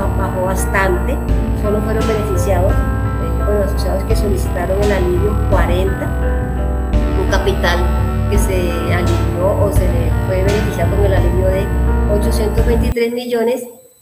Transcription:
Already playing: A#1 A#2 D3 F3 A#3 D4 F4 D5 A5
0.23 D4, floor tom
0.40 floor tom
0.58 A#3 A#4
0.76 floor tom
0.93 F3 D5
1.27 A1 A2 E3 C4 G4 D5, kick, floor tom
1.64 C4 E5
1.81 floor tom
1.99 E4 B4, snare
2.17 floor tom
2.34 G3 C5, floor tom, mid tom
2.69 C4, kick, floor tom
3.04 E4, floor tom
3.22 floor tom
3.40 C4 E5
3.57 floor tom
3.76 G3
4.10 E1 E3 B3 F#4 E5, kick, floor tom
4.46 G3
4.63 floor tom
4.81 B3 F#5, snare
4.99 floor tom
5.16 E3, floor tom, mid tom
5.52 G3 E5, kick, floor tom
5.87 B3, floor tom
6.05 floor tom
6.22 G3 B4
6.41 floor tom
6.57 E3 D5
6.93 D2 D3 D4 F#4 D5 A5, kick, floor tom
7.29 F#3 E5, kick
7.46 floor tom
7.64 A3 C5, floor tom
7.81 floor tom
7.99 D3 D5, floor tom, mid tom
8.34 F#3, kick, floor tom
8.70 A3
8.87 floor tom, mid tom
9.05 F#3 E5, snare
9.23 floor tom
9.40 D3
9.59 mid tom
9.76 A#1 A#2 D3 A#3 F4 D5, kick, floor tom
10.11 A#3
10.29 floor tom
10.46 D4 E5, snare
10.64 floor tom
10.82 F3, floor tom, mid tom
11.17 A#3 D5, kick, floor tom
11.52 D4, floor tom
11.70 floor tom
11.87 A#3 A#4
12.05 floor tom
12.22 F3 D5
12.58 A1 A2 E3 C4 G4 D5, kick, floor tom

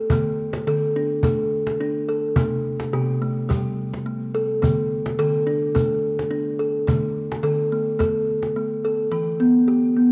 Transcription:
Already playing: A4
0.10 D3 A3, cajon bass
0.53 cajon slap
0.67 D3 A4
0.96 D4
1.23 A3 A4, cajon bass
1.67 cajon slap
1.80 D4
2.08 A4
2.36 C3 A3, cajon bass
2.80 cajon slap
2.94 C3 G4
3.22 A3
3.49 G3 G4, cajon bass
3.93 cajon slap
4.06 A3
4.35 A4
4.62 D3 A3, cajon bass
5.06 cajon slap
5.19 D3 A4
5.46 D4
5.75 A3 A4, cajon bass
6.19 cajon slap
6.31 D4
6.59 A4
6.87 D3 A3, cajon bass
7.16 cajon slap
7.31 cajon slap
7.43 D3 A4
7.72 A3
7.99 A3 A4, cajon bass, cajon slap
8.28 cajon slap
8.43 cajon slap
8.56 A3
8.84 A4, cajon slap
9.11 E3
9.40 B3
9.68 G4
9.96 B3

